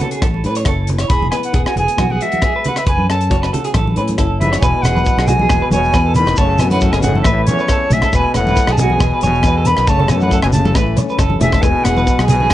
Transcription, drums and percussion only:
0.00 closed hi-hat, low conga
0.11 closed hi-hat
0.22 kick, cross-stick, closed hi-hat, high conga
0.34 high conga
0.44 closed hi-hat
0.55 closed hi-hat
0.65 kick, cross-stick, closed hi-hat
0.87 closed hi-hat, low conga
0.98 cross-stick, closed hi-hat
1.09 kick, closed hi-hat
1.22 high conga, low conga
1.32 cross-stick, closed hi-hat
1.43 closed hi-hat
1.54 kick, closed hi-hat
1.66 cross-stick
1.77 closed hi-hat, low conga
1.88 closed hi-hat
1.98 kick, cross-stick, closed hi-hat, high conga
2.10 high conga
2.21 closed hi-hat
2.32 closed hi-hat, high conga
2.42 kick, cross-stick, closed hi-hat
2.64 closed hi-hat, low conga
2.76 cross-stick, closed hi-hat
2.86 kick, closed hi-hat
2.99 high conga
3.10 cross-stick, closed hi-hat
3.21 closed hi-hat
3.31 kick, closed hi-hat
3.43 cross-stick
3.54 closed hi-hat, low conga
3.64 closed hi-hat
3.74 kick, cross-stick, closed hi-hat, high conga
3.87 high conga
3.96 closed hi-hat
4.08 closed hi-hat, high conga
4.18 kick, cross-stick, closed hi-hat
4.41 closed hi-hat, high conga, low conga
4.53 cross-stick, closed hi-hat
4.62 kick, shekere
4.84 cross-stick, closed hi-hat, shekere
4.97 high conga, shekere
5.05 kick, shekere
5.19 cross-stick
5.28 closed hi-hat, low conga, shekere
5.39 high conga
5.49 kick, cross-stick, shekere
5.71 closed hi-hat, high conga, shekere
5.84 shekere
5.93 kick, cross-stick, shekere
6.15 closed hi-hat, low conga, shekere
6.26 cross-stick, shekere
6.36 kick, shekere
6.58 cross-stick, closed hi-hat, shekere
6.70 high conga, shekere
6.80 kick, shekere
6.93 cross-stick
7.03 closed hi-hat, low conga, shekere
7.15 high conga
7.24 kick, cross-stick, shekere
7.47 closed hi-hat, high conga, shekere
7.58 shekere
7.68 kick, cross-stick, shekere
7.91 closed hi-hat, low conga, shekere
8.02 kick, cross-stick, shekere
8.13 kick, shekere
8.34 cross-stick, closed hi-hat, shekere
8.47 high conga, shekere
8.56 kick, shekere
8.67 cross-stick
8.78 closed hi-hat, low conga, shekere
8.90 high conga
9.00 kick, cross-stick, shekere
9.21 closed hi-hat, high conga, shekere
9.35 shekere
9.43 kick, cross-stick, shekere
9.65 closed hi-hat, shekere
9.77 cross-stick, shekere
9.87 kick, shekere
10.00 low conga
10.08 cross-stick, closed hi-hat, shekere
10.20 high conga, shekere
10.31 kick, shekere
10.42 cross-stick
10.53 closed hi-hat, low conga, shekere
10.65 high conga, shekere
10.75 kick, cross-stick, shekere
10.97 closed hi-hat, high conga, shekere
11.09 shekere
11.19 kick, cross-stick, shekere
11.30 high conga
11.41 closed hi-hat, low conga, shekere
11.52 kick, cross-stick, shekere
11.63 kick, shekere
11.85 cross-stick, closed hi-hat, shekere
11.97 high conga, shekere
12.07 kick, shekere
12.19 cross-stick
12.28 closed hi-hat, low conga, shekere
12.40 high conga

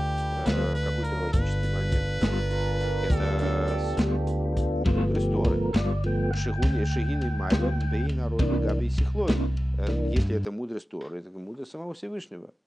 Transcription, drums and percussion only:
0.18 closed hi-hat
0.46 snare, closed hi-hat
0.75 closed hi-hat
1.04 closed hi-hat
1.33 kick, closed hi-hat
1.63 closed hi-hat
1.92 kick, closed hi-hat
2.21 snare, closed hi-hat
2.51 closed hi-hat
2.80 closed hi-hat
3.10 kick, closed hi-hat
3.39 closed hi-hat
3.68 closed hi-hat
3.97 snare, closed hi-hat
4.27 closed hi-hat
4.57 kick, closed hi-hat
4.85 kick, ride
5.15 ride
5.45 kick, ride
5.74 snare, ride
6.04 ride
6.33 snare, ride
6.62 kick, snare, ride
6.91 ride
7.21 ride
7.50 snare, ride
7.80 ride
8.09 ride
8.39 kick, ride
8.69 ride
8.98 kick, ride
9.28 snare, ride
9.57 ride
9.87 snare, ride
10.16 kick, snare, ride

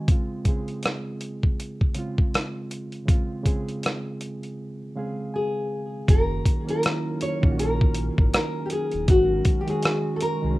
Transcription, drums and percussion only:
0.08 kick, closed hi-hat
0.45 kick, closed hi-hat
0.68 closed hi-hat
0.83 cross-stick, closed hi-hat
1.21 closed hi-hat
1.43 kick
1.60 closed hi-hat
1.81 kick
1.94 closed hi-hat
2.18 kick
2.34 cross-stick, closed hi-hat
2.71 closed hi-hat
2.92 closed hi-hat
3.08 kick, closed hi-hat
3.45 kick, closed hi-hat
3.68 closed hi-hat
3.83 cross-stick, closed hi-hat
4.21 closed hi-hat
4.43 closed hi-hat
6.08 kick, closed hi-hat
6.46 kick, closed hi-hat
6.69 closed hi-hat
6.83 cross-stick, closed hi-hat
7.21 closed hi-hat
7.43 kick
7.59 closed hi-hat
7.81 kick
7.94 closed hi-hat
8.18 kick
8.34 cross-stick, closed hi-hat
8.70 closed hi-hat
8.92 closed hi-hat
9.08 kick, closed hi-hat
9.45 kick, closed hi-hat
9.68 closed hi-hat
9.83 cross-stick, closed hi-hat
10.21 closed hi-hat

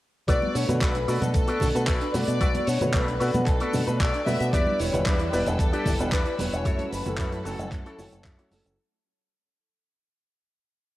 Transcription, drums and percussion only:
0.28 kick, closed hi-hat, muted conga, cabasa
0.42 high conga
0.55 open hi-hat, cabasa
0.69 closed hi-hat, low conga, cabasa
0.81 kick, clap, closed hi-hat, high conga, cabasa
0.95 closed hi-hat
1.08 open hi-hat, cabasa
1.22 closed hi-hat, muted conga, high conga, cabasa
1.34 kick, closed hi-hat, cabasa
1.48 closed hi-hat
1.60 kick, open hi-hat, muted conga, high conga, low conga, cabasa
1.76 closed hi-hat, cabasa
1.87 kick, clap, closed hi-hat, cabasa
2.01 closed hi-hat
2.14 open hi-hat, muted conga, high conga, cabasa
2.28 closed hi-hat, cabasa
2.41 kick, closed hi-hat, muted conga, cabasa
2.55 closed hi-hat, high conga
2.67 open hi-hat, cabasa
2.81 closed hi-hat, low conga, cabasa
2.94 kick, clap, closed hi-hat, high conga, cabasa
3.08 closed hi-hat
3.20 open hi-hat, cabasa
3.34 closed hi-hat, muted conga, high conga, cabasa
3.46 kick, clap, closed hi-hat, cabasa
3.60 closed hi-hat
3.73 open hi-hat, muted conga, high conga, low conga, cabasa
3.87 closed hi-hat, cabasa
4.00 kick, clap, closed hi-hat, cabasa
4.14 closed hi-hat
4.26 open hi-hat, high conga, cabasa
4.40 closed hi-hat, cabasa
4.53 kick, closed hi-hat, muted conga, cabasa
4.67 high conga
4.79 open hi-hat, cabasa
4.94 closed hi-hat, low conga, cabasa
5.06 kick, clap, closed hi-hat, high conga, cabasa
5.19 closed hi-hat
5.33 open hi-hat, cabasa
5.46 closed hi-hat, muted conga, high conga, cabasa
5.59 kick, closed hi-hat, cabasa
5.73 closed hi-hat
5.86 kick, open hi-hat, muted conga, high conga, low conga, cabasa
5.99 closed hi-hat, cabasa
6.12 kick, clap, closed hi-hat, cabasa
6.26 closed hi-hat
6.39 open hi-hat, muted conga, high conga, cabasa
6.53 closed hi-hat, cabasa
6.65 kick, closed hi-hat, muted conga, cabasa
6.79 closed hi-hat, high conga
6.93 open hi-hat, cabasa
7.06 closed hi-hat, low conga, cabasa
7.18 kick, clap, closed hi-hat, high conga, cabasa
7.32 closed hi-hat
7.45 open hi-hat, cabasa
7.59 closed hi-hat, muted conga, high conga, cabasa
7.71 kick, clap, closed hi-hat, cabasa
7.86 closed hi-hat
7.98 open hi-hat, muted conga, high conga, low conga, cabasa
8.12 closed hi-hat, cabasa
8.24 kick, clap, closed hi-hat, cabasa
8.39 closed hi-hat, muted conga
8.51 open hi-hat, high conga, cabasa
8.65 closed hi-hat, cabasa

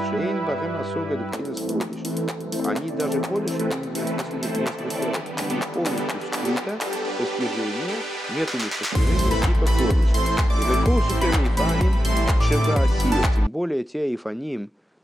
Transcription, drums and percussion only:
1.33 kick, clap, closed hi-hat
1.45 closed hi-hat
1.57 open hi-hat
1.69 closed hi-hat
1.81 kick, clap, closed hi-hat
1.93 closed hi-hat
2.05 open hi-hat
2.17 closed hi-hat
2.29 kick, clap, closed hi-hat
2.40 closed hi-hat
2.52 open hi-hat
2.64 closed hi-hat
2.76 kick, clap, closed hi-hat
2.88 closed hi-hat
3.00 open hi-hat
3.12 closed hi-hat
3.24 kick, clap, closed hi-hat
3.36 closed hi-hat
3.48 open hi-hat
3.60 closed hi-hat
3.71 kick, clap, closed hi-hat
3.83 closed hi-hat
3.95 open hi-hat
4.07 closed hi-hat
4.19 kick, clap, closed hi-hat
4.31 closed hi-hat
4.43 open hi-hat
4.55 closed hi-hat
4.67 kick, clap, closed hi-hat
4.79 closed hi-hat
4.90 open hi-hat
5.02 closed hi-hat
5.14 kick, clap, closed hi-hat
5.26 closed hi-hat
5.38 clap, open hi-hat
5.50 closed hi-hat
5.62 kick, clap, closed hi-hat
5.74 closed hi-hat
5.86 clap, open hi-hat
5.98 closed hi-hat
6.10 kick, clap, closed hi-hat
6.21 closed hi-hat
6.33 clap, open hi-hat
6.45 closed hi-hat
6.57 kick, clap, closed hi-hat
6.69 closed hi-hat
6.81 clap, open hi-hat
6.93 closed hi-hat
8.48 snare
8.60 snare
8.71 snare
8.83 snare
8.95 kick, closed hi-hat, crash
9.07 closed hi-hat
9.19 open hi-hat
9.31 closed hi-hat
9.43 kick, clap, closed hi-hat
9.55 closed hi-hat
9.67 clap, open hi-hat
9.79 closed hi-hat
9.90 kick, closed hi-hat
10.02 closed hi-hat
10.14 open hi-hat
10.26 closed hi-hat
10.38 kick, clap, closed hi-hat
10.50 closed hi-hat
10.62 open hi-hat
10.74 closed hi-hat
10.86 kick, closed hi-hat
10.98 closed hi-hat
11.10 open hi-hat
11.21 closed hi-hat
11.33 kick, clap, closed hi-hat
11.45 clap, closed hi-hat
11.57 open hi-hat
11.69 closed hi-hat
11.81 kick, closed hi-hat
11.93 closed hi-hat
12.05 open hi-hat
12.17 closed hi-hat
12.28 kick, clap, closed hi-hat
12.40 closed hi-hat
12.52 open hi-hat
12.64 closed hi-hat
12.76 kick, closed hi-hat
12.88 closed hi-hat
13.00 open hi-hat
13.12 closed hi-hat
13.24 kick, clap, closed hi-hat
13.36 closed hi-hat

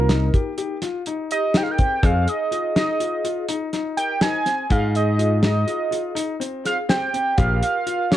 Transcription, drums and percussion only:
0.09 snare, closed hi-hat
0.34 kick, closed hi-hat
0.58 closed hi-hat
0.82 snare, closed hi-hat
1.06 closed hi-hat
1.31 closed hi-hat
1.54 snare, closed hi-hat
1.78 kick, closed hi-hat
2.03 kick, closed hi-hat
2.28 closed hi-hat
2.52 closed hi-hat
2.76 snare, closed hi-hat
3.00 closed hi-hat
3.25 closed hi-hat
3.49 closed hi-hat
3.73 snare, closed hi-hat
3.97 closed hi-hat
4.21 snare, closed hi-hat
4.46 snare, closed hi-hat
4.70 kick, closed hi-hat
4.95 closed hi-hat
5.19 closed hi-hat
5.43 snare, closed hi-hat
5.68 closed hi-hat
5.92 closed hi-hat
6.16 closed hi-hat
6.41 closed hi-hat
6.65 snare, closed hi-hat
6.89 snare, closed hi-hat
7.14 closed hi-hat
7.38 kick, closed hi-hat
7.63 closed hi-hat
7.87 closed hi-hat
8.12 snare, closed hi-hat

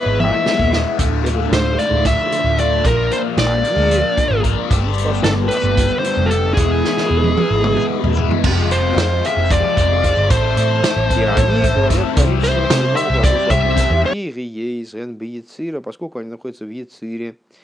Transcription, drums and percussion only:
0.20 high tom
0.46 snare
0.59 kick
0.73 snare
0.99 kick, closed hi-hat
1.26 closed hi-hat
1.53 snare, closed hi-hat
1.79 closed hi-hat
2.05 kick, snare, closed hi-hat
2.32 closed hi-hat
2.58 closed hi-hat
2.85 kick, closed hi-hat
3.11 closed hi-hat
3.38 snare, closed hi-hat
3.64 closed hi-hat
3.91 closed hi-hat
4.17 kick, closed hi-hat
4.44 kick, closed hi-hat
4.71 kick, closed hi-hat
4.98 closed hi-hat
5.24 snare, closed hi-hat
5.51 closed hi-hat
5.77 kick, closed hi-hat
6.04 closed hi-hat
6.31 closed hi-hat
6.57 kick, closed hi-hat
6.84 snare
6.97 snare
7.24 high tom
7.37 high tom
7.64 mid tom
7.77 mid tom
8.04 floor tom
8.17 floor tom
8.31 floor tom
8.44 kick, crash
8.71 closed hi-hat
8.98 snare, closed hi-hat
9.25 closed hi-hat
9.51 kick, closed hi-hat
9.77 kick, closed hi-hat
10.04 kick, closed hi-hat
10.30 kick, closed hi-hat
10.57 closed hi-hat
10.84 snare, closed hi-hat
11.10 kick, closed hi-hat
11.37 kick, closed hi-hat
11.64 kick, closed hi-hat
11.90 kick, snare, closed hi-hat
12.17 kick, closed hi-hat
12.44 snare, closed hi-hat
12.70 snare, closed hi-hat
12.97 closed hi-hat
13.24 kick, closed hi-hat
13.50 kick, closed hi-hat
13.77 kick, snare, closed hi-hat

